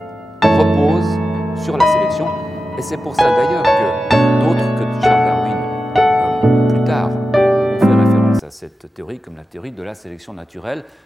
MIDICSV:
0, 0, Header, 1, 2, 480
1, 0, Start_track
1, 0, Key_signature, 2, "minor"
1, 0, Tempo, 923077
1, 220, Time_signature, 4, 2, 24, 8
1, 4364, End_track
2, 0, Start_track
2, 0, Title_t, "Grand piano"
2, 0, Program_c, 0, 0
2, 0, Control_c, 0, 64, 127
2, 0, Note_on_c, 0, 69, 70
2, 0, Note_on_c, 0, 77, 89
2, 203, Note_off_c, 0, 69, 0
2, 219, Note_on_c, 0, 81, 106
2, 223, Note_on_c, 0, 42, 59
2, 226, Note_on_c, 0, 52, 56
2, 227, Control_c, 0, 64, 0
2, 229, Note_on_c, 0, 57, 63
2, 230, Note_on_c, 0, 73, 83
2, 248, Note_off_c, 0, 77, 0
2, 308, Control_c, 0, 64, 127
2, 919, Note_off_c, 0, 81, 0
2, 920, Note_off_c, 0, 42, 0
2, 922, Note_off_c, 0, 52, 0
2, 924, Note_off_c, 0, 57, 0
2, 924, Note_off_c, 0, 73, 0
2, 937, Note_on_c, 0, 83, 98
2, 949, Note_on_c, 0, 75, 75
2, 1657, Note_on_c, 0, 80, 99
2, 1668, Note_on_c, 0, 71, 75
2, 1878, Note_off_c, 0, 83, 0
2, 1883, Note_off_c, 0, 75, 0
2, 1888, Note_off_c, 0, 71, 0
2, 1896, Note_on_c, 0, 81, 96
2, 1906, Note_off_c, 0, 80, 0
2, 1908, Note_on_c, 0, 73, 73
2, 2127, Note_off_c, 0, 73, 0
2, 2127, Note_off_c, 0, 81, 0
2, 2135, Note_on_c, 0, 81, 115
2, 2141, Note_on_c, 0, 47, 63
2, 2143, Note_on_c, 0, 57, 56
2, 2146, Note_on_c, 0, 62, 71
2, 2147, Control_c, 0, 64, 0
2, 2147, Note_on_c, 0, 73, 97
2, 2245, Control_c, 0, 64, 127
2, 2597, Note_off_c, 0, 81, 0
2, 2603, Note_off_c, 0, 73, 0
2, 2616, Note_on_c, 0, 78, 103
2, 2629, Note_on_c, 0, 69, 75
2, 2840, Note_off_c, 0, 47, 0
2, 2841, Note_off_c, 0, 57, 0
2, 2842, Note_off_c, 0, 62, 0
2, 3083, Note_off_c, 0, 69, 0
2, 3089, Note_off_c, 0, 78, 0
2, 3097, Note_on_c, 0, 78, 93
2, 3107, Note_on_c, 0, 69, 73
2, 3342, Note_on_c, 0, 47, 51
2, 3345, Note_on_c, 0, 57, 47
2, 3347, Note_on_c, 0, 62, 53
2, 3560, Note_off_c, 0, 47, 0
2, 3562, Note_off_c, 0, 57, 0
2, 3563, Note_off_c, 0, 62, 0
2, 3803, Note_off_c, 0, 69, 0
2, 3816, Note_on_c, 0, 74, 78
2, 3827, Note_on_c, 0, 67, 62
2, 3840, Note_off_c, 0, 78, 0
2, 4062, Note_on_c, 0, 45, 64
2, 4065, Note_on_c, 0, 55, 58
2, 4067, Control_c, 0, 64, 0
2, 4068, Note_on_c, 0, 60, 70
2, 4157, Control_c, 0, 64, 127
2, 4364, Note_off_c, 0, 45, 0
2, 4364, Note_off_c, 0, 55, 0
2, 4364, Note_off_c, 0, 60, 0
2, 4364, Note_off_c, 0, 67, 0
2, 4364, Note_off_c, 0, 74, 0
2, 4364, End_track
0, 0, End_of_file